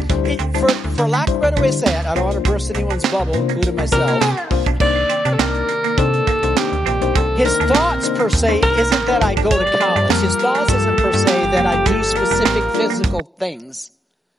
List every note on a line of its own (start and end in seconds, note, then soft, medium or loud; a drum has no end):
0.09 0.34 D2 loud
0.09 0.35 G3 loud
0.09 0.35 D4 medium
0.09 0.35 E4 medium
0.09 0.35 C5 loud
0.09 kick loud
0.09 closed hi-hat medium
0.25 muted clean electric guitar stroke soft
0.25 closed hi-hat soft
0.39 0.63 D2 loud
0.39 0.49 C4 medium
0.39 closed hi-hat medium
0.54 0.96 G3 medium
0.54 0.96 D4 medium
0.54 0.64 D4 medium
0.54 0.96 E4 medium
0.54 0.96 C5 medium
0.54 closed hi-hat medium
0.68 0.79 C4 medium
0.68 snare loud
0.68 clap medium
0.84 0.96 D2 medium
0.84 closed hi-hat soft
0.98 1.22 D3 loud
0.98 muted clean electric guitar stroke soft
0.98 closed hi-hat medium
1.13 1.23 A3 medium
1.13 closed hi-hat soft
1.27 1.45 G3 medium
1.27 1.45 D4 medium
1.27 1.45 E4 medium
1.27 1.45 C5 loud
1.27 kick loud
1.27 closed hi-hat medium
1.43 1.58 D2 medium
1.57 1.81 D3 medium
1.57 1.91 G3 medium
1.57 1.67 A3 medium
1.57 1.91 D4 medium
1.57 1.91 E4 medium
1.57 1.91 C5 medium
1.57 kick loud
1.57 closed hi-hat medium
1.72 closed hi-hat medium
1.86 2.10 D2 loud
1.86 snare loud
1.86 clap medium
2.02 closed hi-hat soft
2.15 2.40 C2 loud
2.15 3.10 A#3 medium
2.15 2.26 C4 medium
2.15 3.10 D4 medium
2.15 3.10 F4 medium
2.15 3.10 C5 loud
2.15 closed hi-hat medium
2.31 closed hi-hat medium
2.45 2.69 C2 loud
2.45 2.56 C4 medium
2.45 kick loud
2.45 closed hi-hat medium
2.74 2.98 C2 loud
2.74 muted clean electric guitar stroke soft
2.74 closed hi-hat medium
2.90 3.00 D4 medium
2.90 closed hi-hat soft
3.04 3.14 C4 medium
3.04 snare loud
3.04 clap medium
3.19 3.35 C2 medium
3.33 3.57 C3 medium
3.33 3.51 A#3 medium
3.33 3.51 D4 medium
3.33 3.51 F4 medium
3.33 3.51 C5 loud
3.33 muted clean electric guitar stroke medium
3.33 closed hi-hat medium
3.49 3.59 A#3 medium
3.49 closed hi-hat soft
3.62 3.80 A#3 medium
3.62 3.80 D4 medium
3.62 3.80 F4 medium
3.62 3.80 A#4 medium
3.62 kick loud
3.62 closed hi-hat medium
3.78 3.89 C2 loud
3.78 3.88 A3 medium
3.78 closed hi-hat soft
3.92 4.16 C3 loud
3.92 4.26 A#3 loud
3.92 4.26 D4 medium
3.92 4.26 F4 medium
3.92 4.47 A#4 loud
3.92 4.26 D5 loud
3.92 muted clean electric guitar stroke soft
3.92 kick medium
3.92 closed hi-hat medium
4.08 4.17 A#3 medium
4.08 closed hi-hat medium
4.21 4.34 C3 loud
4.21 4.32 C4 medium
4.21 4.49 C6 medium
4.21 snare loud
4.21 clap loud
4.37 muted clean electric guitar stroke soft
4.37 closed hi-hat soft
4.50 4.64 C2 medium
4.50 4.68 A#3 medium
4.50 4.68 D4 medium
4.50 4.68 F4 medium
4.50 4.69 C5 medium
4.50 4.78 F5 medium
4.50 kick medium
4.50 open hi-hat medium
4.66 4.78 B1 medium
4.66 4.76 D4 medium
4.66 kick medium
4.66 closed hi-hat medium
4.80 5.04 C2 loud
4.80 9.17 C3 medium
4.80 9.17 D#3 medium
4.80 5.14 A#3 medium
4.80 13.20 A#3 medium
4.80 5.14 D4 medium
4.80 5.14 D#4 medium
4.80 5.14 C5 medium
4.80 7.13 D5 medium
4.80 5.35 D5 loud
4.80 kick loud
4.80 crash medium
4.96 muted clean electric guitar stroke soft
5.09 5.20 C4 medium
5.09 closed hi-hat medium
5.25 5.37 C3 medium
5.25 5.35 D4 medium
5.25 closed hi-hat medium
5.34 5.42 A4 medium
5.39 5.63 C2 medium
5.39 5.73 A#3 medium
5.39 5.50 C4 medium
5.39 5.73 D4 medium
5.39 5.73 D#4 medium
5.39 6.00 A#4 loud
5.39 5.73 A5 medium
5.39 snare loud
5.39 clap loud
5.55 closed hi-hat soft
5.69 muted clean electric guitar stroke soft
5.69 closed hi-hat medium
5.84 5.94 A#3 medium
5.84 closed hi-hat soft
5.98 6.22 C3 medium
5.98 6.23 A#3 medium
5.98 6.23 D4 medium
5.98 6.24 D#4 medium
5.98 6.59 A4 loud
5.98 6.24 C5 medium
5.98 kick loud
5.98 closed hi-hat medium
6.14 closed hi-hat soft
6.27 6.38 A#3 medium
6.27 kick loud
6.27 closed hi-hat medium
6.43 6.54 C2 medium
6.43 6.76 A#3 medium
6.43 6.76 D4 medium
6.43 6.76 D#4 medium
6.43 6.77 C5 medium
6.43 closed hi-hat medium
6.57 7.18 G4 medium
6.57 snare loud
6.57 clap medium
6.72 6.84 D2 medium
6.72 closed hi-hat soft
6.86 6.99 A#1 medium
6.86 6.96 C4 medium
6.86 closed hi-hat medium
7.01 7.13 B1 medium
7.01 7.26 A#3 medium
7.01 7.27 D4 medium
7.01 7.27 D#4 medium
7.01 7.27 C5 medium
7.01 closed hi-hat medium
7.15 7.52 C2 loud
7.15 7.26 C4 medium
7.15 9.19 C4 medium
7.15 7.45 A4 loud
7.15 kick loud
7.15 closed hi-hat medium
7.44 7.79 A#3 medium
7.44 7.79 D4 medium
7.44 7.79 D#4 medium
7.44 8.30 A#4 medium
7.44 7.79 C5 loud
7.44 muted clean electric guitar stroke soft
7.44 closed hi-hat medium
7.60 7.72 D2 medium
7.60 7.70 D4 medium
7.60 closed hi-hat medium
7.74 7.98 A#1 medium
7.74 7.85 C4 medium
7.74 snare loud
7.74 clap loud
7.90 closed hi-hat soft
8.03 8.29 A#3 medium
8.03 8.29 D4 medium
8.03 8.29 D#4 medium
8.03 8.29 C5 medium
8.03 muted clean electric guitar stroke soft
8.03 closed hi-hat medium
8.19 8.29 A#3 medium
8.19 closed hi-hat soft
8.33 8.57 D#2 medium
8.33 kick loud
8.33 closed hi-hat medium
8.48 8.58 A3 medium
8.48 8.82 A#3 medium
8.48 8.82 D4 medium
8.48 8.82 D#4 medium
8.48 8.82 C5 medium
8.62 8.93 C2 loud
8.62 9.18 A#4 loud
8.62 muted clean electric guitar stroke soft
8.62 kick loud
8.62 closed hi-hat medium
8.78 8.87 A#3 medium
8.78 closed hi-hat medium
8.92 9.16 A1 medium
8.92 9.02 C4 medium
8.92 snare loud
8.92 clap loud
9.07 9.20 A#3 medium
9.07 9.21 D4 medium
9.07 9.21 D#4 medium
9.07 9.22 C5 medium
9.07 muted clean electric guitar stroke soft
9.07 closed hi-hat soft
9.21 9.70 G1 loud
9.21 13.20 F3 medium
9.21 9.92 G3 medium
9.21 13.20 G3 medium
9.21 9.92 A#3 medium
9.21 9.93 F4 medium
9.21 13.20 G4 medium
9.21 9.93 A4 medium
9.21 kick medium
9.21 closed hi-hat medium
9.37 9.46 D4 medium
9.37 kick medium
9.37 closed hi-hat medium
9.51 10.06 D5 loud
9.51 kick loud
9.51 closed hi-hat loud
9.67 muted clean electric guitar stroke soft
9.67 closed hi-hat soft
9.80 9.91 C4 medium
9.80 closed hi-hat medium
9.96 10.07 G2 loud
9.96 10.05 D4 medium
9.96 closed hi-hat medium
10.09 10.34 F2 medium
10.09 10.43 G3 medium
10.09 10.43 A#3 medium
10.09 10.20 A#3 medium
10.09 10.44 F4 medium
10.09 10.71 A#4 loud
10.09 10.44 A5 medium
10.09 snare loud
10.09 clap loud
10.25 closed hi-hat soft
10.39 muted clean electric guitar stroke soft
10.39 closed hi-hat medium
10.55 10.64 A3 medium
10.55 closed hi-hat soft
10.68 10.92 G2 loud
10.68 10.94 G3 medium
10.68 10.94 A#3 medium
10.68 10.94 F4 medium
10.68 10.94 A4 medium
10.68 11.30 A4 loud
10.68 kick loud
10.68 closed hi-hat medium
10.98 11.09 A3 medium
10.98 kick loud
10.98 closed hi-hat medium
11.13 11.25 G2 loud
11.13 11.47 G3 medium
11.13 11.47 A#3 medium
11.13 11.47 F4 medium
11.13 11.47 G4 medium
11.13 closed hi-hat medium
11.27 11.89 G4 medium
11.27 snare loud
11.27 clap medium
11.43 11.54 G1 medium
11.43 closed hi-hat soft
11.56 11.69 F1 loud
11.56 11.67 A#3 medium
11.56 closed hi-hat medium
11.72 11.84 F#1 medium
11.72 11.97 G3 medium
11.72 11.97 A#3 medium
11.72 11.97 F4 medium
11.72 11.98 A4 medium
11.72 closed hi-hat medium
11.86 12.23 G1 medium
11.86 11.96 G3 medium
11.86 12.19 A4 loud
11.86 kick loud
11.86 closed hi-hat medium
12.15 12.49 G3 medium
12.15 12.50 A#3 medium
12.15 12.50 F4 medium
12.15 13.05 A#4 medium
12.15 12.50 A5 loud
12.15 muted clean electric guitar stroke soft
12.15 closed hi-hat medium
12.31 12.42 F1 loud
12.31 12.40 D4 medium
12.31 closed hi-hat medium
12.45 12.69 A1 medium
12.45 12.55 C4 medium
12.45 snare loud
12.45 clap medium
12.61 closed hi-hat soft
12.74 13.00 G3 medium
12.74 13.00 A#3 medium
12.74 12.88 D4 medium
12.74 13.00 F4 medium
12.74 13.00 A4 medium
12.74 12.88 A#4 medium
12.74 12.88 D5 medium
12.74 muted clean electric guitar stroke soft
12.74 closed hi-hat medium
12.90 12.99 A#3 medium
12.90 closed hi-hat soft
13.04 13.20 G1 medium
13.04 kick loud
13.04 closed hi-hat medium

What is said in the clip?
It, for, for lack of a better way to say it, I don't want to burst anyone's bubble, including myself. His thoughts per se isn't that I go to college. His thoughts isn't per se that I do specific physical things.